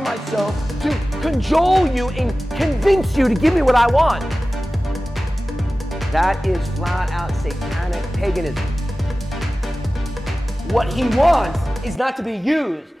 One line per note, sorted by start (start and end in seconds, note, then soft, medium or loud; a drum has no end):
0.00 0.47 G2 medium
0.00 0.47 D3 medium
0.00 riser medium
0.06 0.12 G3 medium
0.06 0.12 A#3 medium
0.06 0.12 D4 medium
0.06 clap loud
0.06 closed hi-hat medium
0.17 0.23 A#3 medium
0.17 closed hi-hat medium
0.27 0.33 G3 medium
0.27 0.33 A#3 medium
0.27 0.33 D4 loud
0.27 0.37 D4 medium
0.27 snare medium
0.27 open hi-hat loud
0.38 0.44 G3 medium
0.38 snare medium
0.38 closed hi-hat medium
0.48 11.95 G2 medium
0.48 11.95 D3 medium
0.48 0.58 G3 medium
0.48 0.58 A#3 medium
0.48 0.58 D4 medium
0.48 kick loud
0.48 cross-stick medium
0.48 closed hi-hat medium
0.48 crash loud
0.48 impact medium
0.59 0.69 G1 medium
0.59 0.65 A#3 medium
0.59 closed hi-hat medium
0.70 0.80 G1 loud
0.70 0.79 D4 medium
0.70 cross-stick medium
0.70 open hi-hat loud
0.80 0.91 G1 medium
0.80 0.86 G3 medium
0.80 0.87 G3 medium
0.80 0.86 A#3 medium
0.80 0.86 D4 loud
0.80 closed hi-hat medium
0.91 0.97 A#3 medium
0.91 kick loud
0.91 clap loud
0.91 closed hi-hat medium
1.02 1.12 G1 medium
1.02 1.11 D4 medium
1.02 cross-stick medium
1.02 closed hi-hat medium
1.12 1.22 G1 loud
1.12 1.19 G3 medium
1.12 1.18 G3 medium
1.12 1.18 A#3 medium
1.12 1.18 D4 loud
1.12 open hi-hat loud
1.23 1.33 G1 medium
1.23 1.29 A#3 medium
1.23 cross-stick medium
1.23 closed hi-hat medium
1.33 1.43 D4 medium
1.33 kick loud
1.33 closed hi-hat medium
1.44 1.54 G1 medium
1.44 1.51 G3 medium
1.44 1.50 G3 medium
1.44 1.50 A#3 medium
1.44 1.50 D4 loud
1.44 closed hi-hat medium
1.55 1.65 G1 loud
1.55 1.61 A#3 medium
1.55 cross-stick medium
1.55 open hi-hat loud
1.65 1.76 G1 medium
1.65 1.75 D4 medium
1.65 closed hi-hat medium
1.76 1.82 G3 medium
1.76 1.82 G3 loud
1.76 1.82 A#3 medium
1.76 1.82 D4 loud
1.76 kick loud
1.76 cross-stick medium
1.76 clap loud
1.76 closed hi-hat medium
1.87 1.97 G1 medium
1.87 1.93 A#3 medium
1.87 closed hi-hat medium
1.97 2.08 G1 loud
1.97 2.07 D4 medium
1.97 open hi-hat loud
2.08 2.18 G1 medium
2.08 2.14 G3 medium
2.08 cross-stick medium
2.08 closed hi-hat medium
2.18 2.28 G3 medium
2.18 2.25 A#3 medium
2.18 2.28 A#3 medium
2.18 2.28 D4 medium
2.18 kick loud
2.18 closed hi-hat medium
2.29 2.39 G1 medium
2.29 2.39 D4 medium
2.29 cross-stick medium
2.29 closed hi-hat medium
2.40 2.50 G1 loud
2.40 2.46 G3 medium
2.40 open hi-hat loud
2.51 2.61 G1 medium
2.51 2.57 G3 medium
2.51 2.57 A#3 medium
2.51 2.57 D4 loud
2.51 closed hi-hat medium
2.61 2.71 D4 medium
2.61 kick loud
2.61 cross-stick medium
2.61 clap loud
2.61 closed hi-hat medium
2.72 2.82 G1 medium
2.72 2.78 G3 medium
2.72 closed hi-hat medium
2.82 2.93 G1 loud
2.82 2.89 G3 medium
2.82 2.89 A#3 medium
2.82 2.88 A#3 medium
2.82 2.88 D4 medium
2.82 cross-stick medium
2.82 clap soft
2.82 open hi-hat loud
2.93 3.03 G1 medium
2.93 3.03 D4 medium
2.93 closed hi-hat medium
3.04 3.10 G3 medium
3.04 kick loud
3.04 closed hi-hat medium
3.14 3.24 G1 medium
3.14 3.20 G3 medium
3.14 3.21 A#3 medium
3.14 3.20 A#3 medium
3.14 3.20 D4 loud
3.14 cross-stick medium
3.14 closed hi-hat medium
3.25 3.35 G1 loud
3.25 3.35 D4 medium
3.25 open hi-hat loud
3.36 3.46 G1 medium
3.36 3.42 G3 medium
3.36 cross-stick medium
3.36 closed hi-hat medium
3.46 3.52 G3 loud
3.46 3.52 A#3 medium
3.46 3.53 A#3 medium
3.46 3.52 D4 loud
3.46 kick loud
3.46 clap loud
3.46 closed hi-hat medium
3.57 3.67 G1 medium
3.57 3.66 D4 medium
3.57 closed hi-hat medium
3.67 3.78 G1 loud
3.67 3.74 G3 medium
3.67 cross-stick medium
3.67 open hi-hat loud
3.78 3.89 G1 medium
3.78 3.85 A#3 medium
3.78 closed hi-hat medium
3.89 3.99 G3 medium
3.89 3.99 A#3 medium
3.89 3.99 D4 medium
3.89 kick loud
3.89 cross-stick medium
3.89 closed hi-hat medium
4.00 4.09 G1 medium
4.00 4.06 G3 medium
4.00 closed hi-hat medium
4.10 4.20 G1 loud
4.10 4.17 A#3 medium
4.10 open hi-hat loud
4.21 4.31 G1 medium
4.21 4.27 G3 medium
4.21 4.27 A#3 medium
4.21 4.27 D4 medium
4.21 4.30 D4 medium
4.21 cross-stick medium
4.21 closed hi-hat medium
4.31 4.38 G3 medium
4.31 kick loud
4.31 clap loud
4.31 closed hi-hat medium
4.42 4.52 G1 medium
4.42 4.48 A#3 medium
4.42 cross-stick medium
4.42 closed hi-hat medium
4.53 4.63 G1 medium
4.53 4.59 G3 medium
4.53 4.59 A#3 medium
4.53 4.59 D4 loud
4.53 4.62 D4 medium
4.53 open hi-hat loud
4.63 4.74 G1 medium
4.63 4.70 G3 medium
4.63 closed hi-hat medium
4.74 4.80 A#3 medium
4.74 kick loud
4.74 cross-stick medium
4.74 closed hi-hat medium
4.85 4.95 G1 medium
4.85 4.91 G3 medium
4.85 4.91 A#3 medium
4.85 4.91 D4 loud
4.85 4.94 D4 medium
4.85 closed hi-hat medium
4.95 5.05 G1 loud
4.95 5.02 G3 medium
4.95 cross-stick medium
4.95 open hi-hat loud
5.06 5.16 G1 medium
5.06 5.12 A#3 medium
5.06 closed hi-hat medium
5.16 5.23 G3 loud
5.16 5.23 A#3 medium
5.16 5.26 D4 medium
5.16 5.23 D4 loud
5.16 kick loud
5.16 clap loud
5.16 closed hi-hat medium
5.27 5.37 G1 medium
5.27 5.33 G3 medium
5.27 cross-stick medium
5.27 closed hi-hat medium
5.38 5.48 G1 loud
5.38 5.44 A#3 medium
5.38 open hi-hat loud
5.48 5.59 G1 medium
5.48 5.58 D4 medium
5.48 cross-stick medium
5.48 closed hi-hat medium
5.59 5.65 G3 medium
5.59 5.69 G3 medium
5.59 5.69 A#3 medium
5.59 5.69 D4 medium
5.59 kick loud
5.59 closed hi-hat medium
5.70 5.80 G1 medium
5.70 5.76 A#3 medium
5.70 closed hi-hat medium
5.80 5.91 G1 loud
5.80 5.90 D4 medium
5.80 cross-stick medium
5.80 open hi-hat loud
5.91 6.01 G1 medium
5.91 5.97 G3 medium
5.91 5.97 A#3 medium
5.91 5.97 D4 loud
5.91 closed hi-hat medium
6.01 6.08 A#3 medium
6.01 kick loud
6.01 cross-stick loud
6.01 clap loud
6.01 closed hi-hat medium
6.12 6.22 G1 medium
6.12 6.22 D4 medium
6.12 closed hi-hat medium
6.23 6.33 G1 loud
6.23 6.29 G3 medium
6.23 6.29 A#3 medium
6.23 6.29 D4 loud
6.23 clap soft
6.23 open hi-hat loud
6.34 6.44 G1 medium
6.34 6.40 A#3 medium
6.34 cross-stick medium
6.34 closed hi-hat medium
6.44 6.54 D4 medium
6.44 kick loud
6.44 closed hi-hat medium
6.55 6.65 G1 medium
6.55 6.61 G3 medium
6.55 6.61 A#3 medium
6.55 6.61 D4 loud
6.55 cross-stick loud
6.55 closed hi-hat medium
6.65 6.76 G1 loud
6.65 6.72 A#3 medium
6.65 open hi-hat loud
6.76 6.86 G1 medium
6.76 6.86 D4 medium
6.76 closed hi-hat medium
6.87 6.93 G3 medium
6.87 6.93 G3 loud
6.87 6.93 A#3 medium
6.87 6.93 D4 loud
6.87 kick loud
6.87 cross-stick medium
6.87 clap loud
6.87 closed hi-hat medium
6.97 7.07 G1 medium
6.97 7.04 A#3 medium
6.97 closed hi-hat medium
7.08 7.18 G1 loud
7.08 7.18 D4 medium
7.08 cross-stick medium
7.08 open hi-hat loud
7.19 7.29 G1 medium
7.19 7.25 G3 medium
7.19 closed hi-hat medium
7.29 7.39 G3 medium
7.29 7.39 A#3 medium
7.29 7.39 D4 medium
7.29 kick loud
7.29 cross-stick medium
7.29 closed hi-hat medium
7.29 ride medium
7.40 7.50 G1 medium
7.40 7.46 A#3 medium
7.40 closed hi-hat medium
7.50 7.61 G1 loud
7.50 7.60 D4 medium
7.50 cross-stick loud
7.50 open hi-hat loud
7.50 ride medium
7.61 7.72 G1 medium
7.61 7.67 G3 medium
7.61 7.68 G3 medium
7.61 7.67 A#3 medium
7.61 7.67 D4 loud
7.61 closed hi-hat medium
7.72 7.78 A#3 medium
7.72 kick loud
7.72 clap loud
7.72 closed hi-hat medium
7.72 ride medium
7.83 7.92 G1 medium
7.83 7.92 D4 medium
7.83 cross-stick medium
7.83 closed hi-hat medium
7.93 8.03 G1 loud
7.93 7.99 G3 medium
7.93 8.00 G3 medium
7.93 7.99 A#3 medium
7.93 7.99 D4 loud
7.93 open hi-hat loud
7.93 ride medium
8.04 8.14 G1 medium
8.04 8.10 A#3 medium
8.04 cross-stick loud
8.04 closed hi-hat soft
8.14 8.24 D4 medium
8.14 kick loud
8.14 closed hi-hat medium
8.14 ride medium
8.25 8.35 G1 medium
8.25 8.31 G3 medium
8.25 8.31 A#3 medium
8.25 8.31 D4 loud
8.25 closed hi-hat medium
8.36 8.46 G1 loud
8.36 8.42 A#3 medium
8.36 cross-stick medium
8.36 open hi-hat loud
8.36 ride medium
8.46 8.57 G1 medium
8.46 8.56 D4 medium
8.46 closed hi-hat medium
8.57 8.63 G3 medium
8.57 8.63 G3 loud
8.57 8.63 A#3 medium
8.57 8.63 D4 loud
8.57 kick loud
8.57 cross-stick loud
8.57 clap loud
8.57 closed hi-hat medium
8.57 ride medium
8.68 8.77 G1 medium
8.68 8.74 A#3 medium
8.68 closed hi-hat medium
8.78 8.88 G1 loud
8.78 8.88 D4 medium
8.78 open hi-hat loud
8.78 ride medium
8.89 8.99 G1 medium
8.89 8.95 G3 medium
8.89 cross-stick medium
8.89 closed hi-hat medium
8.99 9.09 G3 medium
8.99 9.06 A#3 medium
8.99 9.09 A#3 medium
8.99 9.09 D4 medium
8.99 kick loud
8.99 closed hi-hat medium
8.99 ride medium
9.10 9.20 G1 medium
9.10 9.20 D4 medium
9.10 cross-stick loud
9.10 closed hi-hat medium
9.21 9.31 G1 loud
9.21 9.27 G3 medium
9.21 open hi-hat loud
9.21 ride medium
9.31 9.42 G1 medium
9.31 9.37 G3 medium
9.31 9.37 A#3 medium
9.31 9.38 A#3 medium
9.31 9.37 D4 medium
9.31 closed hi-hat medium
9.42 9.52 D4 medium
9.42 kick loud
9.42 cross-stick medium
9.42 clap loud
9.42 closed hi-hat medium
9.42 ride medium
9.53 9.63 G1 medium
9.53 9.59 G3 medium
9.53 closed hi-hat soft
9.63 9.73 G1 medium
9.63 9.69 G3 medium
9.63 9.70 A#3 medium
9.63 9.69 A#3 medium
9.63 9.69 D4 loud
9.63 cross-stick loud
9.63 clap soft
9.63 open hi-hat loud
9.63 ride medium
9.74 9.84 G1 medium
9.74 9.83 D4 medium
9.74 closed hi-hat medium
9.84 9.91 G3 medium
9.84 kick loud
9.84 closed hi-hat medium
9.84 ride medium
9.95 10.05 G1 medium
9.95 10.01 G3 medium
9.95 10.01 A#3 medium
9.95 10.02 A#3 medium
9.95 10.01 D4 loud
9.95 cross-stick medium
9.95 closed hi-hat medium
10.06 10.16 G1 loud
10.06 10.16 D4 medium
10.06 open hi-hat loud
10.06 ride medium
10.17 10.27 G1 medium
10.17 10.23 G3 medium
10.17 cross-stick loud
10.17 closed hi-hat medium
10.27 10.33 G3 loud
10.27 10.34 A#3 medium
10.27 10.33 A#3 medium
10.27 10.33 D4 loud
10.27 kick loud
10.27 clap loud
10.27 closed hi-hat medium
10.27 ride medium
10.38 10.48 G1 medium
10.38 10.47 D4 medium
10.38 closed hi-hat soft
10.48 10.59 G1 loud
10.48 10.55 G3 medium
10.48 cross-stick medium
10.48 open hi-hat loud
10.48 ride medium
10.59 10.69 G1 medium
10.59 10.65 A#3 medium
10.59 closed hi-hat soft
10.70 10.79 G3 medium
10.70 10.79 A#3 medium
10.70 10.79 D4 medium
10.70 kick loud
10.70 cross-stick loud
10.70 closed hi-hat medium
10.70 ride medium
10.80 10.90 G1 medium
10.80 10.87 G3 medium
10.80 closed hi-hat medium
10.91 11.01 G1 loud
10.91 10.97 A#3 medium
10.91 open hi-hat loud
10.91 ride medium
11.02 11.12 G1 medium
11.02 11.08 G3 medium
11.02 11.08 A#3 medium
11.02 11.11 D4 medium
11.02 11.08 D4 loud
11.02 cross-stick medium
11.02 closed hi-hat medium
11.12 11.19 G3 medium
11.12 kick loud
11.12 clap loud
11.12 closed hi-hat medium
11.12 ride medium
11.23 11.33 G1 medium
11.23 11.29 A#3 medium
11.23 cross-stick loud
11.23 closed hi-hat medium
11.33 11.44 G1 loud
11.33 11.40 G3 medium
11.33 11.40 A#3 medium
11.33 11.40 D4 loud
11.33 11.43 D4 medium
11.33 open hi-hat loud
11.33 ride medium
11.44 11.54 G1 medium
11.44 11.51 G3 medium
11.44 closed hi-hat medium
11.55 11.61 A#3 medium
11.55 kick loud
11.55 cross-stick medium
11.55 closed hi-hat medium
11.55 ride medium
11.65 11.75 G1 medium
11.65 11.71 G3 medium
11.65 11.71 A#3 medium
11.65 11.71 D4 loud
11.65 11.75 D4 medium
11.65 closed hi-hat medium
11.76 11.86 G1 loud
11.76 11.83 G3 medium
11.76 cross-stick medium
11.76 open hi-hat loud
11.76 ride medium
11.87 11.95 G1 medium
11.87 11.93 A#3 medium
11.87 closed hi-hat medium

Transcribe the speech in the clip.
myself to cajole you and convince you to give me what I want. That is flat out satanic paganism. What he wants is not to be used.